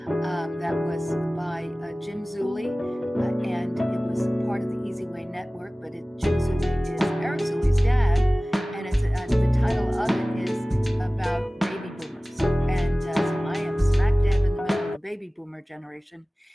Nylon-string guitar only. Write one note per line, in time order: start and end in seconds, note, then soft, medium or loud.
6.25 6.59 G#4 loud
6.63 7.35 F#4 medium
7.40 7.74 G#4 medium
8.18 8.38 F#4 medium
9.33 9.66 A4 loud
9.71 10.43 F#4 medium
10.48 10.82 A4 medium
11.26 11.46 B4 medium